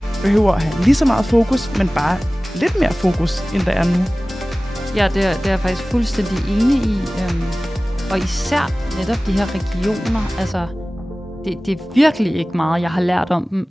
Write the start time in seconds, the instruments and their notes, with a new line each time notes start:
Already playing: clean electric guitar F3 A3 D4 A4, analog synth pad F3 A3 D4
0.02 detuned saw bass F1, supersaw synth F4 A4 D5, closed hi-hat
0.14 open hi-hat, ride, shaker
0.25 clean electric guitar F3 A3 D4 A4, finger snap, closed hi-hat, shaker
0.37 detuned saw bass F1, supersaw synth F4 A4 D5, kick, closed hi-hat, ride, shaker
0.49 closed hi-hat
0.59 clean electric guitar F3 A3 D4 A4, open hi-hat, ride, shaker
0.72 detuned saw bass F1, supersaw synth F4 A4 D5, finger snap, closed hi-hat, shaker
0.83 kick, clap, closed hi-hat, ride, shaker
0.95 closed hi-hat
1.06 detuned saw bass F1, supersaw synth F4 A4 F5, open hi-hat, ride, shaker
1.18 closed hi-hat, shaker
1.28 detuned saw bass F1, clean electric guitar F3 A3 D4 A4, analog synth pad G3, supersaw synth F4 A4 D5, kick, closed hi-hat, ride, shaker
1.41 open hi-hat
1.52 detuned saw bass F1, supersaw synth F4 A4 D5, open hi-hat, ride, shaker
1.64 closed hi-hat, shaker
1.75 kick, clap, closed hi-hat, ride, shaker
1.87 detuned saw bass F1, supersaw synth F4 A4 D5, closed hi-hat
1.99 open hi-hat, ride, shaker
2.10 clean electric guitar F3 A3 D4 A4, finger snap, closed hi-hat, shaker
2.22 detuned saw bass F1, supersaw synth F4 A4 D5, kick, closed hi-hat, ride, shaker
2.33 closed hi-hat
2.44 clap, open hi-hat, ride, shaker
2.56 closed hi-hat, shaker
2.68 kick, clap, closed hi-hat, ride, shaker
2.79 detuned saw bass F1, supersaw synth F4 A4 D5, closed hi-hat
2.90 clean electric guitar F3 A3 D4 C5, open hi-hat, ride, shaker
3.02 closed hi-hat, shaker
3.13 detuned saw bass F1, clean electric guitar G3 C4 D4 C5, analog synth pad C4 D4, supersaw synth G4 C5 D5, kick, closed hi-hat, ride, shaker
3.26 closed hi-hat
3.37 detuned saw bass F1, supersaw synth G4 C5 D5, open hi-hat, ride, shaker
3.49 closed hi-hat, shaker
3.60 kick, clap, closed hi-hat, ride, shaker
3.72 detuned saw bass F1, supersaw synth G4 C5 D5, closed hi-hat
3.83 open hi-hat, ride, shaker
3.94 clean electric guitar G3 C4 D4 C5, finger snap, closed hi-hat, shaker
4.06 detuned saw bass F1, supersaw synth G4 C5 D5, kick, closed hi-hat, ride, shaker
4.18 closed hi-hat
4.28 clean electric guitar G3 C4 D4 C5, open hi-hat, ride, shaker
4.41 detuned saw bass F1, supersaw synth G4 C5 D5, finger snap, closed hi-hat, shaker
4.52 kick, clap, closed hi-hat, ride, shaker
4.64 closed hi-hat
4.75 detuned saw bass F1, supersaw synth G4 C5 F5, open hi-hat, ride, shaker
4.87 closed hi-hat, shaker
4.97 detuned saw bass F1, clean electric guitar G3 C4 D4 C5, supersaw synth G4 C5 D5, kick, closed hi-hat, ride, shaker
5.10 open hi-hat
5.22 detuned saw bass F1, supersaw synth G4 C5 D5, open hi-hat, ride, shaker
5.33 closed hi-hat, shaker
5.44 kick, clap, closed hi-hat, ride, shaker
5.56 detuned saw bass F1, supersaw synth G4 C5 D5, closed hi-hat
5.68 open hi-hat, ride, shaker
5.79 clean electric guitar G3 C4 D4 C5, finger snap, closed hi-hat, shaker
5.91 detuned saw bass F1, supersaw synth G4 C5 D5, kick, closed hi-hat, ride, shaker
6.02 closed hi-hat
6.13 clean electric guitar G3 C4 D4 C5, clap, open hi-hat, ride, shaker
6.25 detuned saw bass F1, supersaw synth G4 C5 D5, closed hi-hat, shaker
6.37 kick, clap, closed hi-hat, ride, shaker
6.49 closed hi-hat
6.60 detuned saw bass F1, supersaw synth G4 C5 F5, open hi-hat, ride, shaker
6.72 closed hi-hat, shaker
6.82 detuned saw bass F1, clean electric guitar F3 A#3 D4 A#4, analog synth pad F3 A#3 D4, supersaw synth F4 A#4 D5, kick, closed hi-hat, ride, shaker
6.95 closed hi-hat
7.06 detuned saw bass F1, supersaw synth F4 A#4 D5, open hi-hat, ride, shaker
7.18 closed hi-hat, shaker
7.29 kick, clap, closed hi-hat, ride, shaker
7.41 detuned saw bass F1, supersaw synth F4 A#4 D5, closed hi-hat
7.52 open hi-hat, ride, shaker
7.63 clean electric guitar F3 A#3 D4 A#4, finger snap, closed hi-hat, shaker
7.75 detuned saw bass F1, supersaw synth F4 A#4 D5, kick, closed hi-hat, ride, shaker
7.87 closed hi-hat
7.97 clean electric guitar F3 A#3 D4 A#4, open hi-hat, ride, shaker
8.10 detuned saw bass F1, supersaw synth F4 A#4 D5, finger snap, closed hi-hat, shaker
8.21 kick, clap, closed hi-hat, ride, shaker
8.33 closed hi-hat
8.45 detuned saw bass F2, supersaw synth F4 A#4 G5, open hi-hat, ride, shaker
8.56 closed hi-hat, shaker
8.67 detuned saw bass C2, analog synth pad E3 G3 C4, clean electric guitar G3 C4 E4 C5, supersaw synth E4 G4 C5, kick, closed hi-hat, ride, shaker
8.79 open hi-hat
8.91 detuned saw bass C2, supersaw synth E4 G4 C5, open hi-hat, ride, shaker
9.02 closed hi-hat, shaker
9.14 kick, clap, closed hi-hat, ride, shaker
9.26 detuned saw bass C2, supersaw synth E4 G4 C5, closed hi-hat
9.37 open hi-hat, ride, shaker
9.48 clean electric guitar G3 C4 E4 C5, finger snap, closed hi-hat, shaker
9.60 detuned saw bass C2, supersaw synth E4 G4 C5, kick, closed hi-hat, ride, shaker
9.72 finger snap, closed hi-hat
9.82 clean electric guitar G3 C4 E4 C5, clap, open hi-hat, high tom, ride, shaker
9.95 closed hi-hat, high tom, shaker
10.06 kick, clap, closed hi-hat, mid tom, ride, shaker
10.18 detuned saw bass C2, supersaw synth E4 G4 C5, closed hi-hat, mid tom
10.29 open hi-hat, ride, shaker
10.41 closed hi-hat, mid tom, shaker
10.51 analog synth pad F2 F3 A3 C4 C5, clean electric guitar A3 C4 F4 C5, supersaw synth F4 A4 C5, impact
10.76 supersaw synth F4 A4 C5
10.98 clap
11.10 supersaw synth F4 A4 C5
11.45 supersaw synth F4 A4 C5
11.79 supersaw synth F4 A4 C5
11.91 clap
12.14 supersaw synth F4 A4 F5
12.37 supersaw synth F4 A4 C5
12.60 supersaw synth F4 A4 C5
12.83 clap
12.95 supersaw synth F4 A4 C5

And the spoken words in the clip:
behøver at have lige så meget fokus, men bare lidt mere fokus, end der er nu. Ja, det er, det er jeg faktisk fuldstændig enig i. Øhm, og især netop de her regioner, altså det, det er virkelig ikke meget, jeg har lært om dem.